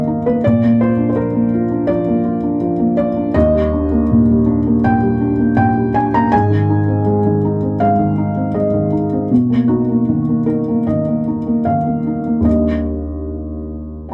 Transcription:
0.00 0.45 D#3 soft
0.00 0.27 A#3 soft
0.00 0.07 D#4 soft
0.00 0.44 A#4 medium
0.00 0.24 D#5 medium
0.00 0.44 F5 medium
0.07 0.36 D#4 soft
0.26 0.44 A#3 soft
0.26 0.43 B4 medium
0.44 1.87 A#2 medium
0.44 0.80 D5 medium
0.63 0.91 A#3 soft
0.81 1.09 F4 soft
0.81 1.08 C5 medium
0.98 1.27 D4 soft
1.09 1.16 C5 medium
1.16 1.45 F3 soft
1.16 1.89 A#4 medium
1.35 1.63 A#3 soft
1.54 1.82 F4 soft
1.71 2.00 D4 soft
1.87 2.18 F3 soft
1.87 2.96 D5 medium
2.08 2.36 A#3 soft
2.25 2.54 F4 soft
2.43 2.73 D4 soft
2.61 2.91 F3 soft
2.79 3.09 A#3 soft
2.97 3.28 F4 soft
2.97 3.35 D5 medium
3.16 3.35 D4 soft
3.34 4.79 D#2 medium
3.34 4.82 D#5 medium
3.54 3.83 G3 soft
3.73 4.02 D4 soft
3.91 4.20 A#3 soft
4.11 4.40 A#2 soft
4.29 4.58 G3 soft
4.46 4.75 D4 soft
4.67 4.95 A#3 soft
4.84 5.14 A#2 soft
4.84 5.55 G5 medium
5.03 5.32 G3 soft
5.21 5.50 D4 soft
5.39 5.69 A#3 soft
5.57 5.87 A#2 soft
5.57 5.95 G5 medium
5.77 6.07 G3 soft
5.94 6.25 D4 soft
5.94 6.13 G#5 medium
6.14 6.33 A#3 soft
6.14 6.33 A#5 medium
6.32 7.76 G#2 medium
6.32 7.80 G#5 medium
6.50 6.80 D#3 soft
6.70 6.99 D#4 soft
6.88 7.17 C4 soft
7.06 7.35 G#3 soft
7.26 7.55 D#3 soft
7.45 7.73 D#4 soft
7.62 7.92 C4 soft
7.80 8.10 G#3 soft
7.80 8.55 F5 medium
7.99 8.29 D#3 soft
8.18 8.47 D#4 soft
8.36 8.66 C4 soft
8.54 8.85 G#3 soft
8.54 8.92 D#5 medium
8.74 9.04 D#3 soft
8.92 9.23 D#4 soft
9.13 9.31 C4 soft
9.31 10.84 B2 medium
9.50 9.80 A#3 soft
9.68 9.99 D#4 soft
9.68 10.46 F#4 medium
9.89 10.19 A#3 soft
10.09 10.39 D#3 soft
10.29 10.60 A#3 soft
10.46 10.80 D#4 soft
10.46 10.87 A#4 medium
10.68 11.00 A#3 soft
10.87 11.19 D#3 soft
10.87 11.66 D#5 medium
11.08 11.39 A#3 soft
11.28 11.58 D#4 soft
11.47 11.78 A#3 soft
11.65 11.98 D#3 soft
11.65 12.45 F5 medium
11.87 12.18 A#3 soft
12.07 12.38 D#4 soft
12.26 12.41 A#3 soft
12.40 14.14 D#2 soft
12.40 14.14 G3 soft
12.40 14.14 A#3 soft
12.44 14.14 D4 soft
12.44 14.14 D#5 medium
14.09 14.14 G5 soft

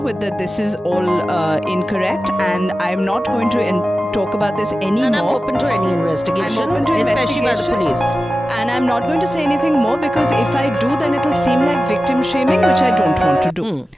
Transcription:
0.00 0.92 G#2 medium
0.00 0.95 D#3 soft
0.00 0.77 G#4 soft
0.00 0.61 C5 soft
0.00 0.16 D#5 soft
0.00 0.31 G#5 medium
0.16 0.40 D#5 soft
0.31 0.56 G#5 soft
0.47 0.71 D#5 soft
0.61 0.86 C5 soft
0.77 0.92 G#4 soft
0.92 2.06 G#2 medium
0.92 1.16 G#5 medium
1.07 1.20 D#5 soft
1.07 1.21 C6 medium
1.21 1.45 D#4 soft
1.21 1.45 G#4 soft
1.36 1.49 D#5 soft
1.36 1.50 C6 soft
1.51 1.64 D#5 soft
1.65 1.79 D#5 medium
1.65 1.79 C6 medium
1.80 2.03 G#4 soft
1.95 2.08 D#5 medium
1.95 2.08 C6 soft
2.09 3.22 G2 medium
2.09 2.33 A#5 medium
2.24 2.37 D#5 soft
2.24 2.37 C#6 medium
2.38 2.62 D#4 medium
2.38 2.62 A#4 medium
2.54 2.67 D#5 medium
2.54 2.67 C#6 soft
2.68 2.82 D#5 medium
2.83 2.96 D#5 soft
2.83 2.96 C#6 soft
2.98 3.21 A#4 medium
3.13 3.25 D#5 soft
3.13 3.25 C#6 medium
3.27 4.39 G#2 medium
3.27 3.50 G#5 medium
3.42 3.54 D#5 soft
3.42 3.54 C6 medium
3.56 3.79 D#4 medium
3.56 3.79 G#4 medium
3.70 3.82 D#5 soft
3.70 3.83 C6 soft
3.84 3.97 D#5 medium
3.98 4.11 D#5 soft
3.98 4.11 C6 medium
4.12 4.35 G#4 medium
4.26 4.40 D#5 medium
4.26 4.40 C6 medium
4.41 4.64 D#3 soft
4.41 4.64 G#5 medium
4.55 4.68 D#5 medium
4.55 4.69 C6 medium
4.70 4.93 D#4 medium
4.70 4.93 G#4 medium
4.85 4.98 D#5 medium
4.85 4.98 C6 medium
4.99 5.12 D#5 medium
5.14 5.27 D#5 soft
5.14 5.27 C6 soft
5.28 5.51 G#4 medium
5.42 5.56 D#5 medium
5.42 5.56 C6 medium
5.55 6.67 A#1 medium
5.55 5.79 F5 medium
5.70 5.84 C#5 medium
5.70 5.84 C#6 medium
5.84 6.08 C#4 medium
5.84 6.08 F4 medium
5.99 6.11 C#5 soft
5.99 6.13 C#6 soft
6.13 6.26 C#5 medium
6.28 6.41 C#5 medium
6.28 6.41 C#6 medium
6.41 6.65 C#4 medium
6.41 6.65 F4 medium
6.56 6.70 C#5 medium
6.56 6.70 C#6 medium
6.70 7.82 A1 medium
6.70 6.94 F5 medium
6.85 6.99 D#5 medium
6.85 6.99 C6 medium
7.00 7.23 D#4 medium
7.00 7.23 F4 medium
7.14 7.27 D#5 medium
7.14 7.27 C6 medium
7.29 7.41 D#5 medium
7.42 7.56 D#5 soft
7.42 7.56 C6 soft
7.57 7.80 F4 medium
7.71 7.85 D#5 medium
7.71 7.85 C6 medium
7.86 8.99 A#1 medium
7.86 8.09 F5 medium
8.00 8.14 C#5 medium
8.00 8.14 G#5 medium
8.14 8.38 F4 medium
8.30 8.42 C#5 medium
8.30 8.43 G#5 medium
8.43 8.56 C#5 medium
8.58 8.71 C#5 medium
8.58 8.72 G#5 medium
8.72 8.96 F4 medium
8.87 9.01 C#5 medium
8.87 9.01 G#5 medium
9.01 9.25 F2 medium
9.01 9.25 F5 medium
9.15 9.29 C#5 medium
9.15 9.29 G#5 medium
9.30 9.54 F4 medium
9.45 9.58 C#5 medium
9.45 9.59 G#5 medium
9.59 9.73 C#5 medium
9.74 9.87 C#5 medium
9.74 9.87 G#5 medium
9.88 10.11 F4 medium
10.02 10.16 C#5 medium
10.02 10.16 G#5 medium
10.16 11.29 A#1 medium
10.16 10.40 F5 medium
10.32 10.45 C#5 medium
10.32 10.45 G#5 medium
10.46 10.69 F4 medium
10.61 10.73 C#5 medium
10.61 10.74 G#5 medium
10.74 10.88 C#5 medium
10.89 11.02 C#5 medium
10.89 11.02 G#5 medium
11.03 11.27 F4 medium
11.18 11.31 C#5 medium
11.18 11.31 G#5 medium
11.32 11.56 F2 medium
11.32 11.56 F5 medium
11.47 11.60 C#5 medium
11.47 11.60 G#5 medium
11.61 11.84 F4 medium
11.74 11.87 C#5 medium
11.74 11.88 G#5 medium
11.89 12.02 C#5 medium
12.04 12.18 C#5 medium
12.04 12.18 G#5 medium
12.18 12.42 F4 medium
12.33 12.47 C#5 medium
12.33 12.47 G#5 medium
12.48 13.50 F#2 medium
12.48 12.72 D#5 medium
12.63 12.76 C#5 medium
12.63 12.76 F#5 loud
12.77 13.01 D#4 medium
12.92 13.05 C#5 medium
12.92 13.05 F#5 medium
13.06 13.19 C#5 medium
13.21 13.34 C#5 medium
13.21 13.35 F#5 medium
13.35 13.50 D#4 medium

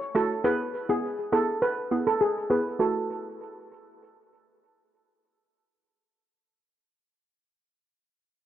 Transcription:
0.15 0.34 A3 medium
0.15 0.34 E4 medium
0.15 0.34 F#4 medium
0.15 0.25 A4 medium
0.44 0.63 B3 medium
0.44 0.63 E4 medium
0.44 0.63 G#4 loud
0.44 0.54 B4 medium
0.89 1.07 B3 medium
0.89 1.07 E4 medium
0.89 0.98 G#4 medium
0.89 1.07 G#4 medium
1.32 1.51 B3 medium
1.32 1.51 E4 medium
1.32 1.52 G#4 medium
1.32 1.43 A4 medium
1.62 1.72 B4 medium
1.91 2.10 B3 medium
1.91 2.10 E4 medium
1.91 2.10 G#4 medium
2.07 2.16 A4 medium
2.21 2.31 G#4 medium
2.50 2.77 B3 medium
2.50 2.77 E4 medium
2.50 2.78 G#4 medium
2.50 2.60 B4 medium
2.79 6.61 A3 medium
2.79 6.61 E4 medium
2.79 6.61 F#4 medium
2.79 4.52 A4 medium

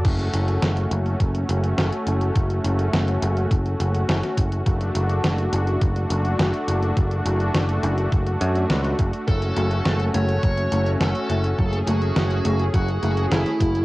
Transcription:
0.05 0.28 F#1 medium
0.05 4.62 A3 medium
0.05 4.62 C#4 medium
0.05 11.55 F#4 medium
0.05 kick loud
0.05 closed hi-hat medium
0.05 crash medium
0.19 closed hi-hat soft
0.33 0.57 F#1 medium
0.33 closed hi-hat medium
0.48 closed hi-hat soft
0.62 0.85 F#1 medium
0.62 snare loud
0.62 closed hi-hat medium
0.77 closed hi-hat soft
0.91 1.14 F#1 loud
0.91 closed hi-hat medium
1.06 closed hi-hat soft
1.20 1.43 F#1 medium
1.20 kick loud
1.20 closed hi-hat medium
1.35 closed hi-hat soft
1.49 1.72 F#1 loud
1.49 closed hi-hat medium
1.64 closed hi-hat soft
1.78 1.89 F#1 loud
1.78 snare loud
1.78 closed hi-hat medium
1.92 closed hi-hat soft
2.07 2.30 F#1 medium
2.07 closed hi-hat medium
2.21 closed hi-hat soft
2.35 2.59 F#1 medium
2.35 kick loud
2.35 closed hi-hat medium
2.50 closed hi-hat soft
2.64 2.87 F#1 loud
2.64 closed hi-hat medium
2.79 closed hi-hat soft
2.93 3.16 F#1 medium
2.93 snare loud
2.93 closed hi-hat medium
3.08 closed hi-hat soft
3.22 3.45 F#1 loud
3.22 closed hi-hat loud
3.37 closed hi-hat soft
3.51 3.74 F#1 medium
3.51 kick loud
3.51 closed hi-hat medium
3.66 closed hi-hat soft
3.80 4.03 F#1 medium
3.80 closed hi-hat medium
3.94 closed hi-hat soft
4.09 4.20 F#1 loud
4.09 snare loud
4.09 closed hi-hat medium
4.23 snare soft
4.23 closed hi-hat soft
4.37 4.60 F#1 medium
4.37 kick loud
4.37 closed hi-hat medium
4.52 closed hi-hat soft
4.66 4.89 F#1 medium
4.66 13.84 A3 medium
4.66 9.24 D4 medium
4.66 kick loud
4.66 closed hi-hat medium
4.81 closed hi-hat soft
4.95 5.18 F#1 loud
4.95 closed hi-hat medium
5.10 closed hi-hat soft
5.24 5.47 F#1 medium
5.24 snare loud
5.24 closed hi-hat medium
5.38 closed hi-hat soft
5.53 5.76 F#1 loud
5.53 closed hi-hat medium
5.67 closed hi-hat soft
5.81 6.05 F#1 medium
5.81 kick loud
5.81 closed hi-hat medium
5.96 closed hi-hat soft
6.10 6.33 F#1 medium
6.10 closed hi-hat medium
6.25 closed hi-hat soft
6.39 6.51 F#1 loud
6.39 snare loud
6.39 closed hi-hat medium
6.54 closed hi-hat soft
6.68 6.91 F#1 medium
6.68 closed hi-hat medium
6.83 closed hi-hat soft
6.97 7.20 F#1 medium
6.97 kick loud
6.97 closed hi-hat medium
7.11 closed hi-hat soft
7.25 7.49 F#1 medium
7.25 closed hi-hat medium
7.40 closed hi-hat soft
7.54 7.78 F#1 medium
7.54 snare loud
7.54 closed hi-hat medium
7.69 closed hi-hat soft
7.83 8.06 F#1 loud
7.83 closed hi-hat loud
7.98 closed hi-hat soft
8.12 8.35 F#1 medium
8.12 kick loud
8.12 closed hi-hat medium
8.27 closed hi-hat soft
8.41 8.64 F#2 loud
8.41 closed hi-hat medium
8.56 closed hi-hat soft
8.70 8.93 C#2 medium
8.70 snare loud
8.70 closed hi-hat medium
8.84 snare soft
8.84 closed hi-hat soft
8.99 9.10 F#1 loud
8.99 kick loud
8.99 closed hi-hat medium
9.13 closed hi-hat soft
9.28 9.51 F#1 medium
9.28 9.55 F#3 medium
9.28 13.84 C#4 medium
9.28 10.03 A4 medium
9.28 kick loud
9.28 closed hi-hat medium
9.42 closed hi-hat soft
9.56 9.80 F#1 loud
9.56 9.75 A3 loud
9.56 closed hi-hat medium
9.71 closed hi-hat soft
9.85 10.08 F#1 medium
9.85 10.13 C#4 medium
9.85 snare loud
9.85 closed hi-hat medium
10.00 closed hi-hat soft
10.14 10.37 F#1 loud
10.14 10.41 A3 medium
10.14 10.89 C#5 medium
10.14 closed hi-hat medium
10.29 closed hi-hat soft
10.43 10.66 F#1 medium
10.43 10.70 F#3 medium
10.43 kick loud
10.43 closed hi-hat medium
10.58 closed hi-hat soft
10.72 10.95 F#1 loud
10.72 10.83 A3 medium
10.72 closed hi-hat medium
10.86 closed hi-hat soft
11.01 11.12 F#1 loud
11.01 11.19 C#4 medium
11.01 11.76 A4 loud
11.01 snare loud
11.01 closed hi-hat medium
11.15 closed hi-hat soft
11.30 11.53 F#1 medium
11.30 11.48 A3 medium
11.30 closed hi-hat medium
11.44 closed hi-hat soft
11.58 11.82 F#1 medium
11.58 11.86 F#3 medium
11.58 13.84 G#4 medium
11.58 kick loud
11.58 closed hi-hat medium
11.73 closed hi-hat soft
11.87 12.10 F#1 medium
11.87 12.06 A3 loud
11.87 12.63 F#4 loud
11.87 closed hi-hat medium
12.02 closed hi-hat soft
12.16 12.39 F#1 medium
12.16 12.44 C#4 medium
12.16 snare loud
12.16 closed hi-hat medium
12.31 closed hi-hat soft
12.45 12.68 F#1 loud
12.45 12.72 A3 medium
12.45 closed hi-hat medium
12.60 closed hi-hat soft
12.74 12.97 F#1 medium
12.74 13.01 F#3 medium
12.74 13.24 F#4 medium
12.74 kick loud
12.74 closed hi-hat medium
12.88 closed hi-hat soft
13.03 13.26 F#1 loud
13.03 13.14 A3 medium
13.03 closed hi-hat medium
13.17 closed hi-hat soft
13.31 13.43 F#1 loud
13.31 13.50 C#4 medium
13.31 13.82 E4 medium
13.31 snare loud
13.31 closed hi-hat medium
13.46 snare soft
13.46 closed hi-hat soft
13.60 13.84 F#1 medium
13.60 13.79 A3 medium
13.60 kick loud
13.60 closed hi-hat medium
13.75 closed hi-hat soft

